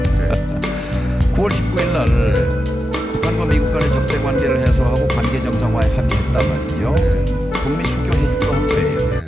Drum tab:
HH |x-x-x-x-x-x-x-x-|x-x-x-x-x-x-x-x-|x-x-x-x-x-x-x-x-|x-x-x-x-x-x-x-x-|
SH |xxxxxxxxxxxxxxxx|xxxxxxxxxxxxxxxx|xxxxxxxxxxxxxxxx|xxxxxxxxxxxxxxxx|
SD |----r-----r-r---|----r-r---r-r---|---rr-----r-r---|----r-r---r-r---|
BD |o-------o-----o-|--------o-------|o-------o-------|o-------o-------|